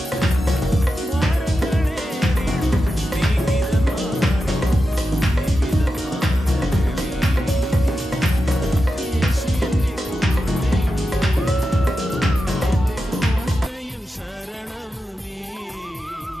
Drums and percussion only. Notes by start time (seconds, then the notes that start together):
0.12 cross-stick, closed hi-hat, low conga, shekere
0.22 kick, clap, closed hi-hat, high conga, shekere
0.37 low bongo
0.47 cross-stick, open hi-hat, high conga, low conga, shekere
0.62 closed hi-hat, high bongo, shekere
0.72 kick, closed hi-hat, low bongo, shekere
0.87 cross-stick
0.97 open hi-hat, shekere
1.12 closed hi-hat, shekere
1.22 kick, cross-stick, clap, closed hi-hat, low bongo, shekere
1.47 kick, open hi-hat, shekere
1.62 cross-stick, closed hi-hat, high bongo, low bongo, shekere
1.72 kick, closed hi-hat, shekere
1.87 closed hi-hat
1.97 cross-stick, open hi-hat, shekere
2.12 closed hi-hat, low bongo, shekere
2.22 kick, clap, closed hi-hat, high conga
2.37 cross-stick
2.47 open hi-hat, low bongo, high conga, low conga, shekere
2.62 closed hi-hat, shekere
2.72 kick, cross-stick, closed hi-hat, high bongo, high conga, shekere
2.86 high bongo
2.97 open hi-hat, low bongo, shekere
3.12 cross-stick, closed hi-hat, shekere
3.22 kick, clap, closed hi-hat, shekere
3.37 high bongo, low bongo, low conga
3.47 kick, cross-stick, open hi-hat, shekere
3.62 closed hi-hat, high bongo, shekere
3.72 kick, closed hi-hat, shekere
3.86 cross-stick, closed hi-hat, high bongo, low bongo
3.97 open hi-hat, high conga, shekere
4.12 closed hi-hat, low conga, shekere
4.22 kick, cross-stick, clap, closed hi-hat, low bongo, high conga
4.47 clap, open hi-hat, high conga, low conga, shekere
4.62 cross-stick, closed hi-hat, high bongo, shekere
4.72 kick, closed hi-hat, low bongo, shekere
4.97 cross-stick, open hi-hat, shekere
5.12 closed hi-hat, low bongo, shekere
5.22 kick, clap, closed hi-hat, shekere
5.37 cross-stick
5.47 kick, open hi-hat, shekere
5.62 closed hi-hat, high bongo, low bongo, shekere
5.72 kick, closed hi-hat, low bongo, shekere
5.87 cross-stick, closed hi-hat
5.98 open hi-hat, shekere
6.12 closed hi-hat, low bongo, shekere
6.22 kick, cross-stick, clap, closed hi-hat, high conga
6.47 open hi-hat, high conga, low conga, shekere
6.62 cross-stick, closed hi-hat, low bongo, shekere
6.72 kick, closed hi-hat, high bongo, high conga, shekere
6.87 high bongo
6.97 cross-stick, open hi-hat, low bongo, shekere
7.12 closed hi-hat, shekere
7.22 kick, clap, closed hi-hat, shekere
7.37 cross-stick, high bongo, low conga
7.47 kick, open hi-hat, low bongo, shekere
7.62 closed hi-hat, high bongo, shekere
7.72 kick, cross-stick, closed hi-hat, shekere
7.87 closed hi-hat, high bongo, low bongo
7.98 open hi-hat, shekere
8.12 cross-stick, closed hi-hat, low conga, shekere
8.22 kick, clap, closed hi-hat, high conga, shekere
8.37 low bongo
8.47 cross-stick, open hi-hat, high conga, low conga, shekere
8.62 closed hi-hat, high bongo, shekere
8.72 kick, closed hi-hat, low bongo, shekere
8.87 cross-stick
8.98 open hi-hat, shekere
9.12 closed hi-hat, shekere
9.22 kick, cross-stick, clap, closed hi-hat, low bongo, shekere
9.47 kick, open hi-hat, shekere
9.62 cross-stick, closed hi-hat, high bongo, low bongo, shekere
9.72 kick, closed hi-hat, shekere
9.87 closed hi-hat
9.97 cross-stick, open hi-hat, shekere
10.12 closed hi-hat, low bongo, shekere
10.22 kick, clap, closed hi-hat, high conga, shekere
10.37 cross-stick
10.47 open hi-hat, low bongo, high conga, low conga, shekere
10.62 closed hi-hat, shekere
10.72 kick, cross-stick, closed hi-hat, high bongo, high conga, shekere
10.87 high bongo
10.97 open hi-hat, low bongo, shekere
11.12 cross-stick, closed hi-hat, shekere
11.22 kick, clap, closed hi-hat, shekere
11.36 high bongo, low bongo, low conga
11.47 kick, cross-stick, open hi-hat, shekere
11.62 closed hi-hat, high bongo, shekere
11.72 kick, closed hi-hat, shekere
11.87 cross-stick, closed hi-hat, high bongo, low bongo
11.97 open hi-hat, high conga, shekere
12.12 closed hi-hat, low conga, shekere
12.22 kick, cross-stick, clap, closed hi-hat, low bongo, high conga, shekere
12.47 clap, open hi-hat, high conga, low conga, shekere
12.62 cross-stick, closed hi-hat, high bongo, shekere
12.72 kick, closed hi-hat, low bongo, shekere
12.87 closed hi-hat
12.97 cross-stick, open hi-hat, shekere
13.12 closed hi-hat, low bongo, high conga, shekere
13.22 kick, clap, closed hi-hat, shekere
13.37 cross-stick
13.47 kick, cross-stick, open hi-hat, shekere
13.62 cross-stick, closed hi-hat, high bongo, low bongo, shekere